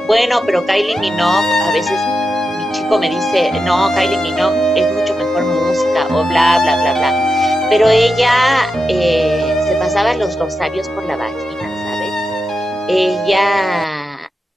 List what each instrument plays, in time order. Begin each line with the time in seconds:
Already playing: grand piano C4 D#4 G#4, violin C#5
0.41 grand piano C4 D#4 G#4
0.96 grand piano G#2, violin A#5
1.20 grand piano D#4
1.42 grand piano C5
1.65 grand piano G#4
1.86 grand piano D#4, violin G#5
2.06 grand piano C4
2.28 grand piano C5
2.48 grand piano G#4
2.68 grand piano D#4, violin G5
2.89 grand piano C4
3.10 grand piano C5, violin G#5
3.30 grand piano G#4
3.34 violin G5
3.51 grand piano F2, violin F5
3.72 grand piano D#4
3.93 grand piano C5
4.13 grand piano G#4
4.35 grand piano D#4, violin D#5
4.55 grand piano C4
4.75 grand piano C5
4.97 grand piano G#4
5.16 grand piano D#4
5.20 violin C5
5.39 grand piano C4
5.63 grand piano C5
5.85 grand piano G#4
6.09 grand piano F2, violin A5
6.30 grand piano F4
6.53 grand piano D#5
6.74 grand piano C5
6.95 grand piano F4, violin G5
7.19 grand piano D#4
7.40 grand piano D#5
7.62 grand piano C5
7.83 grand piano A#1, violin F5
8.07 grand piano G#4
8.29 grand piano C#5
8.50 grand piano A#4
8.73 grand piano D#2, violin D#5
8.96 grand piano G4
9.19 grand piano D#4
9.42 grand piano A#4
9.67 grand piano G4
9.88 grand piano D#4
10.12 grand piano G4
10.37 grand piano A#4
10.60 grand piano G4, violin C#5
10.84 grand piano D#4
11.10 grand piano G4
11.35 grand piano A#4
11.60 grand piano G#2, violin A#5
11.85 grand piano G#4
12.07 grand piano D#5
12.29 grand piano C5
12.49 grand piano G#4, violin G#5
12.72 grand piano D#4
12.93 grand piano D#5
13.12 grand piano C5
13.35 grand piano G#4, violin G5
13.56 grand piano D#4
13.76 grand piano D#5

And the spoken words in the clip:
bueno, pero Kylie Minogue, a veces mi chico me dice, no, Kylie Minogue es mucho mejor música, o bla, bla, bla, bla. Pero ella eh, se pasaba los rosarios por la vagina, ¿sabes? Ella